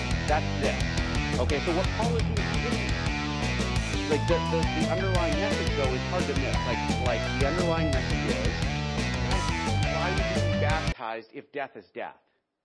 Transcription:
Already playing: picked electric bass B1, distorted electric guitar B2
0.11 picked electric bass E1, distorted electric guitar E2, kick
0.28 picked electric bass G1, distorted electric guitar G2, kick, crash
0.63 picked electric bass C2, distorted electric guitar C3, snare, crash
0.80 picked electric bass E1, distorted electric guitar E2, kick
0.98 picked electric bass E1, distorted electric guitar E2, kick, crash
1.15 picked electric bass D2, distorted electric guitar D3, kick
1.32 picked electric bass E1, distorted electric guitar E2, snare, crash
1.50 picked electric bass B1, distorted electric guitar B2, kick
1.67 crash
1.84 picked electric bass F#1, distorted electric guitar F#2, kick
2.02 picked electric bass E1, distorted electric guitar E2, snare, crash
2.19 picked electric bass E1, distorted electric guitar E2, kick
2.37 picked electric bass E1, distorted electric guitar E2, kick, crash
2.54 picked electric bass D2, distorted electric guitar D3, kick
2.71 picked electric bass B1, distorted electric guitar B2, snare, crash
2.89 picked electric bass E1, distorted electric guitar E2, kick
3.06 picked electric bass D2, distorted electric guitar D3, kick, crash
3.42 picked electric bass B1, distorted electric guitar B2, snare
3.59 snare
3.76 picked electric bass A1, distorted electric guitar A2, kick, crash
3.93 picked electric bass G2, distorted electric guitar G3, kick
4.11 picked electric bass A1, distorted electric guitar A2, lead electric guitar A5, snare, crash
4.28 picked electric bass E2, distorted electric guitar E3, lead electric guitar B5, kick
4.46 lead electric guitar A5, crash
4.63 picked electric bass B1, distorted electric guitar B2, lead electric guitar G5, kick
4.80 picked electric bass A1, distorted electric guitar A2, lead electric guitar E5, snare, crash
4.97 picked electric bass A1, distorted electric guitar A2, lead electric guitar G5
5.15 picked electric bass A1, distorted electric guitar A2, lead electric guitar E5, kick, crash
5.32 picked electric bass G2, distorted electric guitar G3, lead electric guitar D5, kick
5.50 picked electric bass E2, distorted electric guitar E3, lead electric guitar B4, snare, crash
5.67 picked electric bass A1, distorted electric guitar A2, lead electric guitar A4, kick
5.84 picked electric bass C2, distorted electric guitar C3, kick, crash
6.19 picked electric bass F2, distorted electric guitar F3, snare, crash
6.36 picked electric bass A1, distorted electric guitar A2, kick
6.54 picked electric bass E1, distorted electric guitar E2, lead electric guitar B5, kick, crash
6.71 picked electric bass D2, distorted electric guitar D3, lead electric guitar A5
6.88 picked electric bass E1, distorted electric guitar E2, lead electric guitar G5, snare, crash
7.06 picked electric bass B1, distorted electric guitar B2, lead electric guitar E5, kick
7.23 lead electric guitar G5, crash
7.41 picked electric bass F#1, distorted electric guitar F#2, lead electric guitar E5, kick
7.58 picked electric bass E1, distorted electric guitar E2, lead electric guitar E5, snare, crash
7.76 picked electric bass E1, distorted electric guitar E2
7.93 picked electric bass E1, distorted electric guitar E2, kick, crash
8.10 picked electric bass D2, distorted electric guitar D3, kick
8.27 picked electric bass B1, distorted electric guitar B2, snare, crash
8.45 picked electric bass E1, distorted electric guitar E2, kick
8.62 picked electric bass D2, distorted electric guitar D3, kick, crash
8.97 picked electric bass B1, distorted electric guitar B2, snare
9.14 floor tom
9.31 picked electric bass G1, distorted electric guitar G2, lead electric guitar B5, kick, crash
9.48 picked electric bass E2, distorted electric guitar E3, lead electric guitar A5, kick
9.66 picked electric bass G1, distorted electric guitar G2, lead electric guitar G5, snare, crash
9.83 picked electric bass D2, distorted electric guitar D3, lead electric guitar E5, kick
10.00 lead electric guitar G5, crash
10.18 picked electric bass A1, distorted electric guitar A2, lead electric guitar E5, kick
10.35 picked electric bass G1, distorted electric guitar G2, lead electric guitar D5, snare, crash
10.53 picked electric bass G1, distorted electric guitar G2
10.70 picked electric bass G1, distorted electric guitar G2, kick, crash
10.87 picked electric bass E2, distorted electric guitar E3, kick

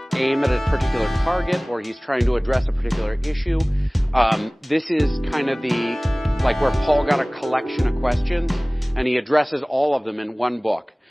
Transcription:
0.11 horn section D4 E4 A4, cross-stick, snare, closed hi-hat
0.45 kick, closed hi-hat
0.67 sub bass D1, kick
0.81 horn section D4 E4 G4, kick, closed hi-hat
1.02 snare
1.16 sub bass E1, kick, closed hi-hat
1.53 cross-stick, snare, closed hi-hat
1.84 closed hi-hat
2.21 sub bass E1, kick, closed hi-hat
2.53 kick, closed hi-hat
2.90 cross-stick, snare, closed hi-hat
3.24 closed hi-hat
3.46 sub bass G1
3.60 kick, closed hi-hat
3.95 sub bass E1, kick, snare, closed hi-hat
4.32 cross-stick, snare, closed hi-hat
4.63 closed hi-hat
4.99 sub bass E1, upright piano E3 B3 D4 G4, kick, closed hi-hat
5.32 horn section E4 G4 B4, closed hi-hat
5.70 horn section D4 E4 A4, cross-stick, snare, closed hi-hat
6.03 kick, closed hi-hat
6.25 sub bass D1, kick
6.39 horn section D4 E4 G4, kick, closed hi-hat
6.61 snare
6.74 sub bass E1, upright piano D4 G4, kick, closed hi-hat
6.95 upright piano E4 A4
7.09 upright piano F#4 B4, cross-stick, snare, closed hi-hat
7.43 upright piano E4 A4, closed hi-hat
7.64 upright piano D4 G4
7.78 sub bass E1, upright piano E3 B3 D4 G4, kick, closed hi-hat
8.12 kick, closed hi-hat
8.49 cross-stick, snare, closed hi-hat
8.82 closed hi-hat

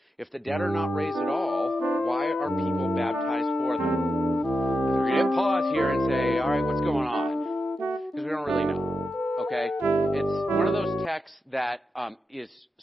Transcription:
0.47 tuba G2, cornet G4
1.14 trombone B3, trumpet D4, french horn E4
1.47 cornet D5
1.81 trombone B3, trumpet D4, cornet C5
2.13 cornet B4
2.46 tuba F#2, french horn D4, cornet A4
2.81 french horn E4
3.13 trombone A3, trumpet D4, french horn D4
3.79 tuba E2, trombone G3, trumpet C4, french horn C4
4.11 french horn D4
4.44 tuba C2, french horn E4, cornet G4
4.77 french horn C4
5.10 trombone G3, trumpet E4
5.42 cornet D5
5.76 tuba C2, trombone A3, trumpet E4, french horn E4, cornet C5
6.09 cornet B4
6.43 tuba D2, french horn D4, cornet B4
7.11 trombone A3, french horn D4, trumpet F#4, cornet A4
7.45 french horn E4
7.79 trombone A3, french horn F#4, trumpet F#4
8.13 french horn D4
8.46 tuba F#1, trombone A3, trumpet D4, french horn F#4, cornet A4
9.14 french horn B4
9.48 french horn A4, cornet F#5
9.81 tuba G1, trombone G3, trumpet E4, french horn G4, cornet E5
10.15 cornet D5
10.48 tuba A1, trombone G3, trumpet E4, french horn F#4, cornet C#5

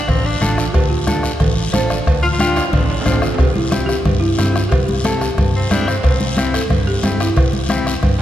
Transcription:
Already playing: marimba A4
0.08 fingered electric bass A1, tenor saxophone C4, bombo low, bombo rim, cowbell, low conga, long guiro
0.25 tenor saxophone D4
0.41 fingered electric bass A1, clean electric guitar D4 F4 A4, bombo rim, high conga, short guiro
0.56 marimba F4, bombo rim, short guiro
0.73 fingered electric bass D2, marimba G4, bombo low, bombo rim, cowbell, long guiro
0.90 marimba F4
1.07 clean electric guitar D4 F4 A4, bombo rim, high conga, short guiro
1.23 bombo rim, short guiro
1.40 fingered electric bass A1, marimba A4, bombo low, bombo rim, cowbell, low conga, long guiro
1.72 fingered electric bass A1, clean electric guitar D4 F4 A4, marimba C5, bombo rim, high conga, low timbale, short guiro
1.89 marimba D5, bombo rim, short guiro
2.06 fingered electric bass D2, bombo low, bombo rim, cowbell, long guiro
2.23 tenor saxophone F4
2.32 tenor saxophone F4
2.39 clean electric guitar D4 F4 G4, tenor saxophone F4, bombo rim, high conga, short guiro
2.56 bombo rim, high timbale, short guiro
2.73 fingered electric bass A1, tenor saxophone D4, bombo low, bombo rim, cowbell, low conga, long guiro
2.79 low timbale
2.90 high timbale
3.01 low timbale
3.05 fingered electric bass A1, clean electric guitar D4 F4 C5, bombo low, bombo rim, high conga, short guiro
3.12 low timbale
3.22 marimba F4, bombo rim, low timbale, short guiro
3.34 marimba G4, low timbale
3.38 fingered electric bass C2, bombo low, bombo rim, cowbell, long guiro
3.54 marimba E4, high conga
3.71 clean electric guitar C4 E4 G4, marimba F4, bombo rim, high conga, short guiro
3.86 marimba G4, bombo rim, short guiro
4.05 fingered electric bass G2, bombo low, bombo rim, cowbell, low conga, long guiro
4.20 marimba E4
4.38 fingered electric bass G2, clean electric guitar C4 E4 G4, bombo rim, high conga, low timbale, short guiro
4.52 marimba F4, bombo rim, short guiro
4.69 fingered electric bass C2, marimba G4, bombo low, bombo rim, cowbell, low conga, long guiro
4.86 marimba G4, high conga
5.04 clean electric guitar C4 E4 A4, marimba A4, bombo rim, high conga, short guiro
5.20 marimba G4, bombo rim, short guiro
5.38 fingered electric bass G2, bombo low, bombo rim, cowbell, low conga, long guiro
5.56 tenor saxophone C4
5.71 fingered electric bass G2, clean electric guitar C4 E4 G4, tenor saxophone D4, bombo rim, high conga, low timbale, short guiro
5.88 tenor saxophone C4, bombo rim, short guiro
6.03 fingered electric bass C2, bombo low, bombo rim, cowbell, long guiro
6.21 high conga
6.37 clean electric guitar C4 E4 G4, bombo rim, high conga, short guiro
6.54 marimba A4, bombo rim, short guiro
6.70 fingered electric bass G2, bombo low, bombo rim, cowbell, low conga, long guiro
6.87 marimba G4
7.03 fingered electric bass G2, clean electric guitar C4 E4 G4, bombo rim, high conga, low timbale, short guiro
7.20 marimba E4, bombo rim, short guiro
7.36 fingered electric bass C2, bombo low, bombo rim, cowbell, low conga, long guiro
7.53 high conga
7.69 clean electric guitar C4 E4 G4, bombo rim, high conga, short guiro
7.87 bombo rim, short guiro
8.03 fingered electric bass G2, bombo low, bombo rim, cowbell, low conga, long guiro

